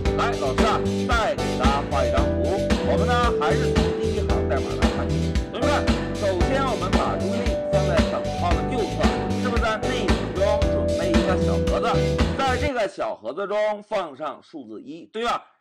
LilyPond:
<<
  \new Staff \with { instrumentName = "Vibraphone" } { \time 4/4 \key g \major \tempo 4 = 114 g'2 r4. d''8~ | d''4 b'4 a'4. g'8 | g'2 r2 | r4 e''8 d''8 d''4. fis''8~ |
fis''2~ fis''8 r4 d''8~ | d''4 b'8 b'2~ b'8 | }
  \new Staff \with { instrumentName = "Grand piano" } { \time 4/4 \key g \major <g b d' g' a'>8 r8 <g b d' g' a'>4 r8 <g b d' fis' a'>4 r8 | <g b d' e' b'>8 r8 <fis g b d' e' b'>4 r8 <g b d' e' g'>4 r8 | <g b d' e' a'>8 r8 <g b d' e' b'>4 r8 <g b d' e' d''>4 r8 | <g b d' fis' a'>8 r8 <g b d' fis' a'>4 r8 <g b d' fis' a'>4 r8 |
<g b d' fis' a'>8 r8 <g bes b d' fis' a'>4 r8 <g b d' fis' a'>4 r8 | <g b d' e' b'>8 r8 <fis g b d' e' b'>4 r8 <g b d' e' b'>4 r8 | }
  \new Staff \with { instrumentName = "Fingered electric bass" } { \clef bass \time 4/4 \key g \major g,,8. a,,16 r16 g,,16 g,8 r8 g,,8 a,,8 ees,,8 | e,,8. g,,16 r16 e,,16 e,8 r8 d,8 e,16 r16 e,,16 ees,,16 | e,,8. g,,16 r16 e,,16 e,8 r8 e,,8 g,,8 fis,,8 | g,,8. a,,16 r16 g,,16 g,8 r8 d,8 g,16 r16 g,,16 fis,,16 |
g,,8. a,,16 r16 g,,16 g,8 r8 g,,8 a,,8 ees,,8 | e,,8. g,,16 r16 e,,16 e,8 r8 d,8 e,16 r16 e,,16 ees,,16 | }
  \new DrumStaff \with { instrumentName = "Drums" } \drummode { \time 4/4 <hh bd>8 hho16 hh16 <hc hh bd sn>8 hho16 hh16 <hh bd>8 hho16 hh16 <hc hh bd sn>8 hho16 hh16 | <hh bd>8 hho16 hh16 <hc hh bd sn>8 hho16 hh16 <hh bd>8 hho16 hh16 <hc hh bd sn>8 hho16 hh16 | <hh bd>8 hho16 hh16 <hc hh bd sn>8 hho16 hh16 <hh bd>8 hho16 hh16 <hc hh bd sn>8 hho16 hh16 | <hh bd>8 hho16 hh16 <hc hh bd sn>8 hho16 <hh sn>16 <hh bd>8 hho16 hh16 <hc hh bd sn>8 hho16 hh16 |
<hh bd>8 hho16 hh16 <hc hh bd sn>8 hho16 <hh sn>16 <hh bd>8 hho16 hh16 <hc hh bd sn>8 hho16 hh16 | <hh bd>8 hho16 hh16 <hc hh bd sn>8 hho16 hh16 <hh bd>8 hho16 hh16 <hc hh bd sn>8 hho16 hh16 | }
>>